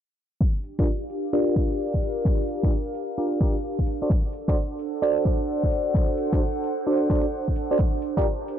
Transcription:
0.41 8.59 D4 medium
0.41 3.87 G4 medium
0.41 kick loud
0.64 open hi-hat loud
0.74 3.87 F5 medium
0.79 0.87 D4 medium
0.79 0.87 F4 medium
0.79 0.87 G4 medium
0.79 0.87 A#4 medium
0.79 0.87 D5 loud
0.79 kick loud
0.95 3.87 A#4 medium
1.10 open hi-hat loud
1.33 2.60 D4 medium
1.33 2.60 F4 medium
1.33 2.60 G4 medium
1.33 2.60 A#4 medium
1.33 2.60 D5 loud
1.56 kick medium
1.56 open hi-hat loud
1.94 kick medium
2.02 open hi-hat loud
2.25 kick loud
2.48 open hi-hat loud
2.63 2.72 D4 medium
2.63 2.72 F4 medium
2.63 2.72 G4 medium
2.63 2.72 A#4 medium
2.63 2.72 D5 medium
2.63 kick loud
2.95 open hi-hat loud
3.18 3.39 D4 medium
3.18 3.39 F4 medium
3.18 3.39 G4 medium
3.18 3.39 A#4 medium
3.18 3.39 D5 medium
3.41 3.56 D4 medium
3.41 3.56 F4 medium
3.41 3.56 G4 medium
3.41 3.56 A#4 medium
3.41 3.56 D5 medium
3.41 kick loud
3.41 open hi-hat loud
3.79 kick medium
3.87 open hi-hat loud
4.02 4.10 D4 medium
4.02 4.10 F#4 medium
4.02 4.10 A4 medium
4.02 7.79 A4 medium
4.02 4.10 C5 medium
4.02 4.10 D5 medium
4.10 kick loud
4.33 open hi-hat medium
4.45 4.56 D4 medium
4.45 4.56 F#4 medium
4.45 4.56 A4 medium
4.45 4.56 C5 medium
4.45 4.56 D5 loud
4.45 7.79 F#5 medium
4.45 kick loud
4.52 8.59 C5 medium
4.79 open hi-hat loud
5.02 6.29 D4 medium
5.02 6.29 F#4 medium
5.02 6.29 A4 medium
5.02 6.29 C5 medium
5.02 6.29 D5 loud
5.25 kick loud
5.25 open hi-hat medium
5.63 kick medium
5.71 open hi-hat loud
5.94 kick loud
6.18 open hi-hat medium
6.33 6.41 D4 medium
6.33 6.41 F#4 medium
6.33 6.41 A4 medium
6.33 6.41 C5 medium
6.33 6.41 D5 medium
6.33 kick loud
6.64 open hi-hat medium
6.87 7.08 D4 medium
6.87 7.08 F#4 medium
6.87 7.08 A4 medium
6.87 7.08 C5 medium
6.87 7.08 D5 medium
7.10 7.25 D4 medium
7.10 7.25 F#4 medium
7.10 7.25 A4 medium
7.10 7.25 C5 medium
7.10 7.25 D5 medium
7.10 kick loud
7.10 open hi-hat medium
7.48 kick medium
7.56 open hi-hat medium
7.71 7.78 D4 medium
7.71 7.78 F#4 medium
7.71 7.78 A4 medium
7.71 7.78 C5 medium
7.71 7.78 D5 medium
7.79 kick loud
7.88 8.59 G4 medium
8.02 open hi-hat medium
8.08 8.59 A#4 medium
8.17 8.25 D4 medium
8.17 8.25 F4 medium
8.17 8.25 G4 medium
8.17 8.26 A#4 medium
8.17 8.25 D5 loud
8.17 kick loud
8.48 8.59 F5 medium
8.48 open hi-hat loud

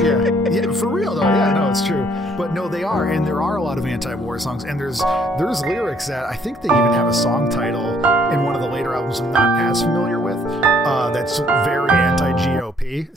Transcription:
0.00 2.88 G2 medium
0.00 1.25 A#3 medium
1.22 2.91 G3 medium
1.22 2.88 F5 soft
1.22 2.88 A5 soft
2.91 6.68 D#2 soft
2.91 5.01 F#3 medium
4.99 6.67 C#5 medium
4.99 6.68 D#5 soft
4.99 6.67 F#5 medium
4.99 6.68 A#5 soft
4.99 6.70 C#6 medium
5.63 6.68 A#6 soft
5.63 6.70 C7 soft
5.70 6.71 D#7 soft
6.69 9.32 A#2 medium
6.69 8.02 D5 medium
6.69 8.02 A5 medium
6.69 8.06 D6 medium
6.94 7.30 F3 soft
7.17 7.53 D4 soft
7.39 7.75 F4 soft
7.63 7.98 G4 soft
7.85 8.20 A#4 soft
8.04 8.42 G4 soft
8.04 9.31 F5 medium
8.04 9.31 C6 medium
8.04 9.35 F6 loud
8.28 8.63 F4 soft
8.52 8.85 G4 soft
8.71 9.06 A#4 soft
8.94 9.28 G4 soft
9.16 9.37 F4 soft
9.35 11.87 A#2 medium
9.35 10.62 G5 medium
9.35 10.62 D6 medium
9.35 10.65 G6 loud
9.59 9.93 F3 soft
9.81 10.14 D4 soft
10.03 10.36 F4 soft
10.24 10.58 G4 soft
10.45 10.79 A4 soft
10.63 11.00 D5 medium
10.63 11.05 A5 medium
10.63 11.04 D#6 medium
10.63 11.07 A6 loud
10.88 11.21 A4 soft
11.08 11.41 D5 soft
11.31 11.62 A4 soft
11.48 11.83 G4 soft
11.48 11.87 F5 medium
11.48 11.88 C6 medium
11.48 11.90 F6 medium
11.70 11.91 F4 soft
11.89 12.62 F2 medium
11.89 12.62 G5 medium
11.89 12.62 D6 medium
11.89 12.62 G6 loud
12.12 12.46 C3 soft
12.33 12.62 C4 soft
12.53 12.62 D#4 soft

